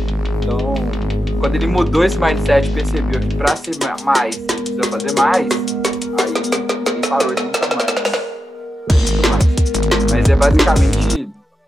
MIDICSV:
0, 0, Header, 1, 4, 480
1, 0, Start_track
1, 0, Key_signature, 5, "minor"
1, 0, Tempo, 338983
1, 1079, Time_signature, 4, 2, 24, 8
1, 15804, End_track
2, 0, Start_track
2, 0, Title_t, "Analog synth pad"
2, 0, Program_c, 0, 89
2, 0, Note_on_c, 0, 56, 78
2, 0, Note_on_c, 0, 59, 74
2, 0, Note_on_c, 0, 68, 92
2, 4863, Note_off_c, 0, 56, 0
2, 4863, Note_off_c, 0, 59, 0
2, 4886, Note_off_c, 0, 68, 0
2, 4918, Note_on_c, 0, 56, 78
2, 4919, Note_on_c, 0, 59, 72
2, 4919, Note_on_c, 0, 70, 89
2, 12542, Note_off_c, 0, 56, 0
2, 12542, Note_off_c, 0, 59, 0
2, 12542, Note_off_c, 0, 70, 0
2, 12600, Note_on_c, 0, 59, 75
2, 12601, Note_on_c, 0, 56, 83
2, 12601, Note_on_c, 0, 70, 89
2, 15804, Note_off_c, 0, 56, 0
2, 15804, Note_off_c, 0, 59, 0
2, 15804, Note_off_c, 0, 70, 0
2, 15804, End_track
3, 0, Start_track
3, 0, Title_t, "Detuned saw bass"
3, 0, Program_c, 1, 39
3, 0, Note_on_c, 1, 32, 91
3, 4895, Note_off_c, 1, 32, 0
3, 12598, Note_on_c, 1, 32, 102
3, 13299, Note_off_c, 1, 32, 0
3, 13798, Note_on_c, 1, 32, 99
3, 14499, Note_off_c, 1, 32, 0
3, 14517, Note_on_c, 1, 32, 96
3, 15219, Note_off_c, 1, 32, 0
3, 15237, Note_on_c, 1, 32, 97
3, 15699, Note_off_c, 1, 32, 0
3, 15718, Note_on_c, 1, 32, 101
3, 15804, Note_off_c, 1, 32, 0
3, 15804, End_track
4, 0, Start_track
4, 0, Title_t, "Drums"
4, 119, Note_on_c, 9, 42, 85
4, 261, Note_off_c, 9, 42, 0
4, 360, Note_on_c, 9, 42, 63
4, 501, Note_off_c, 9, 42, 0
4, 599, Note_on_c, 9, 42, 85
4, 720, Note_off_c, 9, 42, 0
4, 720, Note_on_c, 9, 42, 33
4, 840, Note_off_c, 9, 42, 0
4, 840, Note_on_c, 9, 42, 62
4, 981, Note_off_c, 9, 42, 0
4, 1080, Note_on_c, 9, 42, 87
4, 1222, Note_off_c, 9, 42, 0
4, 1321, Note_on_c, 9, 42, 61
4, 1440, Note_off_c, 9, 42, 0
4, 1440, Note_on_c, 9, 42, 33
4, 1560, Note_off_c, 9, 42, 0
4, 1560, Note_on_c, 9, 42, 83
4, 1702, Note_off_c, 9, 42, 0
4, 1800, Note_on_c, 9, 42, 63
4, 1941, Note_off_c, 9, 42, 0
4, 2040, Note_on_c, 9, 42, 90
4, 2181, Note_off_c, 9, 42, 0
4, 2279, Note_on_c, 9, 42, 61
4, 2421, Note_off_c, 9, 42, 0
4, 2519, Note_on_c, 9, 42, 85
4, 2640, Note_off_c, 9, 42, 0
4, 2640, Note_on_c, 9, 42, 34
4, 2759, Note_off_c, 9, 42, 0
4, 2759, Note_on_c, 9, 42, 62
4, 2901, Note_off_c, 9, 42, 0
4, 2999, Note_on_c, 9, 42, 92
4, 3141, Note_off_c, 9, 42, 0
4, 3239, Note_on_c, 9, 42, 61
4, 3359, Note_off_c, 9, 42, 0
4, 3359, Note_on_c, 9, 42, 36
4, 3480, Note_off_c, 9, 42, 0
4, 3480, Note_on_c, 9, 42, 88
4, 3621, Note_off_c, 9, 42, 0
4, 3720, Note_on_c, 9, 46, 78
4, 3861, Note_off_c, 9, 46, 0
4, 3960, Note_on_c, 9, 42, 91
4, 4080, Note_off_c, 9, 42, 0
4, 4080, Note_on_c, 9, 42, 35
4, 4199, Note_off_c, 9, 42, 0
4, 4199, Note_on_c, 9, 42, 65
4, 4341, Note_off_c, 9, 42, 0
4, 4439, Note_on_c, 9, 42, 93
4, 4560, Note_off_c, 9, 42, 0
4, 4560, Note_on_c, 9, 42, 36
4, 4680, Note_off_c, 9, 42, 0
4, 4680, Note_on_c, 9, 42, 62
4, 4821, Note_off_c, 9, 42, 0
4, 4919, Note_on_c, 9, 38, 47
4, 4919, Note_on_c, 9, 42, 98
4, 4919, Note_on_c, 9, 69, 51
4, 5040, Note_off_c, 9, 69, 0
4, 5040, Note_on_c, 9, 69, 29
4, 5061, Note_off_c, 9, 38, 0
4, 5061, Note_off_c, 9, 42, 0
4, 5159, Note_on_c, 9, 42, 67
4, 5181, Note_off_c, 9, 69, 0
4, 5279, Note_off_c, 9, 42, 0
4, 5279, Note_on_c, 9, 42, 37
4, 5279, Note_on_c, 9, 69, 58
4, 5399, Note_off_c, 9, 42, 0
4, 5399, Note_off_c, 9, 69, 0
4, 5399, Note_on_c, 9, 38, 47
4, 5399, Note_on_c, 9, 42, 94
4, 5399, Note_on_c, 9, 69, 49
4, 5541, Note_off_c, 9, 38, 0
4, 5541, Note_off_c, 9, 42, 0
4, 5541, Note_off_c, 9, 69, 0
4, 5639, Note_on_c, 9, 42, 67
4, 5639, Note_on_c, 9, 69, 27
4, 5781, Note_off_c, 9, 42, 0
4, 5781, Note_off_c, 9, 69, 0
4, 5880, Note_on_c, 9, 38, 53
4, 5880, Note_on_c, 9, 42, 92
4, 5880, Note_on_c, 9, 69, 54
4, 6021, Note_off_c, 9, 38, 0
4, 6021, Note_off_c, 9, 42, 0
4, 6021, Note_off_c, 9, 69, 0
4, 6120, Note_on_c, 9, 42, 65
4, 6120, Note_on_c, 9, 69, 61
4, 6261, Note_off_c, 9, 42, 0
4, 6261, Note_off_c, 9, 69, 0
4, 6359, Note_on_c, 9, 38, 59
4, 6359, Note_on_c, 9, 42, 94
4, 6359, Note_on_c, 9, 69, 51
4, 6480, Note_off_c, 9, 42, 0
4, 6480, Note_on_c, 9, 42, 35
4, 6501, Note_off_c, 9, 38, 0
4, 6501, Note_off_c, 9, 69, 0
4, 6600, Note_off_c, 9, 42, 0
4, 6600, Note_on_c, 9, 42, 68
4, 6600, Note_on_c, 9, 69, 27
4, 6742, Note_off_c, 9, 42, 0
4, 6742, Note_off_c, 9, 69, 0
4, 6840, Note_on_c, 9, 38, 61
4, 6840, Note_on_c, 9, 42, 97
4, 6840, Note_on_c, 9, 69, 51
4, 6960, Note_off_c, 9, 69, 0
4, 6960, Note_on_c, 9, 69, 27
4, 6982, Note_off_c, 9, 38, 0
4, 6982, Note_off_c, 9, 42, 0
4, 7080, Note_on_c, 9, 42, 67
4, 7101, Note_off_c, 9, 69, 0
4, 7200, Note_off_c, 9, 42, 0
4, 7200, Note_on_c, 9, 42, 37
4, 7200, Note_on_c, 9, 69, 60
4, 7319, Note_off_c, 9, 42, 0
4, 7319, Note_off_c, 9, 69, 0
4, 7319, Note_on_c, 9, 38, 63
4, 7319, Note_on_c, 9, 42, 96
4, 7319, Note_on_c, 9, 69, 47
4, 7461, Note_off_c, 9, 38, 0
4, 7461, Note_off_c, 9, 42, 0
4, 7461, Note_off_c, 9, 69, 0
4, 7559, Note_on_c, 9, 42, 68
4, 7559, Note_on_c, 9, 69, 28
4, 7701, Note_off_c, 9, 42, 0
4, 7701, Note_off_c, 9, 69, 0
4, 7800, Note_on_c, 9, 38, 68
4, 7800, Note_on_c, 9, 42, 97
4, 7800, Note_on_c, 9, 69, 50
4, 7941, Note_off_c, 9, 38, 0
4, 7941, Note_off_c, 9, 42, 0
4, 7941, Note_off_c, 9, 69, 0
4, 8039, Note_on_c, 9, 42, 70
4, 8039, Note_on_c, 9, 69, 57
4, 8181, Note_off_c, 9, 42, 0
4, 8181, Note_off_c, 9, 69, 0
4, 8279, Note_on_c, 9, 38, 69
4, 8279, Note_on_c, 9, 42, 98
4, 8279, Note_on_c, 9, 69, 52
4, 8398, Note_off_c, 9, 42, 0
4, 8398, Note_on_c, 9, 42, 37
4, 8420, Note_off_c, 9, 38, 0
4, 8420, Note_off_c, 9, 69, 0
4, 8519, Note_off_c, 9, 42, 0
4, 8519, Note_on_c, 9, 42, 71
4, 8519, Note_on_c, 9, 69, 27
4, 8661, Note_off_c, 9, 42, 0
4, 8661, Note_off_c, 9, 69, 0
4, 8759, Note_on_c, 9, 38, 75
4, 8759, Note_on_c, 9, 42, 99
4, 8759, Note_on_c, 9, 69, 48
4, 8879, Note_off_c, 9, 69, 0
4, 8879, Note_on_c, 9, 69, 27
4, 8900, Note_off_c, 9, 38, 0
4, 8900, Note_off_c, 9, 42, 0
4, 8999, Note_on_c, 9, 38, 74
4, 8999, Note_on_c, 9, 42, 67
4, 9020, Note_off_c, 9, 69, 0
4, 9119, Note_off_c, 9, 42, 0
4, 9119, Note_on_c, 9, 42, 36
4, 9119, Note_on_c, 9, 69, 57
4, 9140, Note_off_c, 9, 38, 0
4, 9238, Note_off_c, 9, 42, 0
4, 9238, Note_off_c, 9, 69, 0
4, 9238, Note_on_c, 9, 38, 76
4, 9238, Note_on_c, 9, 42, 97
4, 9238, Note_on_c, 9, 69, 47
4, 9380, Note_off_c, 9, 38, 0
4, 9380, Note_off_c, 9, 42, 0
4, 9380, Note_off_c, 9, 69, 0
4, 9478, Note_on_c, 9, 38, 80
4, 9478, Note_on_c, 9, 42, 66
4, 9478, Note_on_c, 9, 69, 26
4, 9620, Note_off_c, 9, 38, 0
4, 9620, Note_off_c, 9, 42, 0
4, 9620, Note_off_c, 9, 69, 0
4, 9719, Note_on_c, 9, 38, 88
4, 9719, Note_on_c, 9, 42, 94
4, 9719, Note_on_c, 9, 69, 49
4, 9861, Note_off_c, 9, 38, 0
4, 9861, Note_off_c, 9, 42, 0
4, 9861, Note_off_c, 9, 69, 0
4, 9959, Note_on_c, 9, 38, 89
4, 9959, Note_on_c, 9, 42, 66
4, 9959, Note_on_c, 9, 69, 56
4, 10100, Note_off_c, 9, 38, 0
4, 10100, Note_off_c, 9, 42, 0
4, 10100, Note_off_c, 9, 69, 0
4, 10199, Note_on_c, 9, 38, 90
4, 10199, Note_on_c, 9, 42, 97
4, 10199, Note_on_c, 9, 69, 50
4, 10319, Note_off_c, 9, 42, 0
4, 10319, Note_on_c, 9, 42, 35
4, 10341, Note_off_c, 9, 38, 0
4, 10341, Note_off_c, 9, 69, 0
4, 10439, Note_off_c, 9, 42, 0
4, 10439, Note_on_c, 9, 38, 91
4, 10439, Note_on_c, 9, 42, 68
4, 10439, Note_on_c, 9, 69, 28
4, 10580, Note_off_c, 9, 38, 0
4, 10580, Note_off_c, 9, 42, 0
4, 10580, Note_off_c, 9, 69, 0
4, 10679, Note_on_c, 9, 38, 98
4, 10679, Note_on_c, 9, 42, 93
4, 10679, Note_on_c, 9, 69, 48
4, 10799, Note_off_c, 9, 38, 0
4, 10799, Note_off_c, 9, 69, 0
4, 10799, Note_on_c, 9, 38, 83
4, 10799, Note_on_c, 9, 69, 27
4, 10821, Note_off_c, 9, 42, 0
4, 10918, Note_off_c, 9, 38, 0
4, 10918, Note_on_c, 9, 38, 93
4, 10918, Note_on_c, 9, 42, 65
4, 10940, Note_off_c, 9, 69, 0
4, 11039, Note_off_c, 9, 38, 0
4, 11039, Note_off_c, 9, 42, 0
4, 11039, Note_on_c, 9, 38, 84
4, 11039, Note_on_c, 9, 42, 36
4, 11039, Note_on_c, 9, 69, 55
4, 11159, Note_off_c, 9, 38, 0
4, 11159, Note_off_c, 9, 42, 0
4, 11159, Note_off_c, 9, 69, 0
4, 11159, Note_on_c, 9, 38, 95
4, 11159, Note_on_c, 9, 42, 85
4, 11159, Note_on_c, 9, 69, 46
4, 11280, Note_off_c, 9, 38, 0
4, 11280, Note_on_c, 9, 38, 90
4, 11301, Note_off_c, 9, 42, 0
4, 11301, Note_off_c, 9, 69, 0
4, 11400, Note_off_c, 9, 38, 0
4, 11400, Note_on_c, 9, 38, 105
4, 11400, Note_on_c, 9, 46, 76
4, 11400, Note_on_c, 9, 69, 27
4, 11519, Note_off_c, 9, 38, 0
4, 11519, Note_on_c, 9, 38, 88
4, 11542, Note_off_c, 9, 46, 0
4, 11542, Note_off_c, 9, 69, 0
4, 11661, Note_off_c, 9, 38, 0
4, 12598, Note_on_c, 9, 36, 127
4, 12599, Note_on_c, 9, 42, 96
4, 12599, Note_on_c, 9, 49, 107
4, 12740, Note_off_c, 9, 36, 0
4, 12741, Note_off_c, 9, 42, 0
4, 12741, Note_off_c, 9, 49, 0
4, 12840, Note_on_c, 9, 42, 66
4, 12840, Note_on_c, 9, 69, 62
4, 12981, Note_off_c, 9, 42, 0
4, 12981, Note_off_c, 9, 69, 0
4, 13079, Note_on_c, 9, 38, 118
4, 13079, Note_on_c, 9, 42, 96
4, 13200, Note_on_c, 9, 69, 31
4, 13220, Note_off_c, 9, 38, 0
4, 13220, Note_off_c, 9, 42, 0
4, 13318, Note_on_c, 9, 36, 106
4, 13319, Note_off_c, 9, 69, 0
4, 13319, Note_on_c, 9, 42, 66
4, 13319, Note_on_c, 9, 69, 62
4, 13460, Note_off_c, 9, 36, 0
4, 13461, Note_off_c, 9, 42, 0
4, 13461, Note_off_c, 9, 69, 0
4, 13558, Note_on_c, 9, 36, 61
4, 13558, Note_on_c, 9, 42, 99
4, 13679, Note_on_c, 9, 69, 28
4, 13700, Note_off_c, 9, 36, 0
4, 13700, Note_off_c, 9, 42, 0
4, 13798, Note_off_c, 9, 69, 0
4, 13798, Note_on_c, 9, 42, 70
4, 13798, Note_on_c, 9, 69, 63
4, 13918, Note_off_c, 9, 42, 0
4, 13918, Note_on_c, 9, 42, 41
4, 13940, Note_off_c, 9, 69, 0
4, 14039, Note_off_c, 9, 42, 0
4, 14039, Note_on_c, 9, 38, 120
4, 14039, Note_on_c, 9, 42, 95
4, 14159, Note_on_c, 9, 69, 28
4, 14180, Note_off_c, 9, 38, 0
4, 14180, Note_off_c, 9, 42, 0
4, 14279, Note_off_c, 9, 69, 0
4, 14279, Note_on_c, 9, 42, 69
4, 14279, Note_on_c, 9, 69, 61
4, 14420, Note_off_c, 9, 42, 0
4, 14420, Note_off_c, 9, 69, 0
4, 14518, Note_on_c, 9, 36, 126
4, 14519, Note_on_c, 9, 42, 101
4, 14659, Note_off_c, 9, 36, 0
4, 14661, Note_off_c, 9, 42, 0
4, 14758, Note_on_c, 9, 42, 68
4, 14758, Note_on_c, 9, 69, 60
4, 14878, Note_on_c, 9, 36, 63
4, 14900, Note_off_c, 9, 42, 0
4, 14900, Note_off_c, 9, 69, 0
4, 14998, Note_on_c, 9, 38, 122
4, 14998, Note_on_c, 9, 42, 100
4, 15019, Note_off_c, 9, 36, 0
4, 15119, Note_on_c, 9, 69, 28
4, 15140, Note_off_c, 9, 38, 0
4, 15140, Note_off_c, 9, 42, 0
4, 15238, Note_off_c, 9, 69, 0
4, 15238, Note_on_c, 9, 36, 108
4, 15238, Note_on_c, 9, 46, 76
4, 15238, Note_on_c, 9, 69, 61
4, 15379, Note_off_c, 9, 36, 0
4, 15380, Note_off_c, 9, 46, 0
4, 15380, Note_off_c, 9, 69, 0
4, 15478, Note_on_c, 9, 42, 96
4, 15598, Note_on_c, 9, 69, 28
4, 15620, Note_off_c, 9, 42, 0
4, 15718, Note_off_c, 9, 69, 0
4, 15718, Note_on_c, 9, 42, 69
4, 15718, Note_on_c, 9, 69, 63
4, 15804, Note_off_c, 9, 42, 0
4, 15804, Note_off_c, 9, 69, 0
4, 15804, End_track
0, 0, End_of_file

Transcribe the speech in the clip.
Então, quando ele mudou esse mindset, percebeu que para ser mais, ele precisa fazer mais, Aí ninguém parou ele nunca mais, né? Falei muito mais. Mas é basicamente.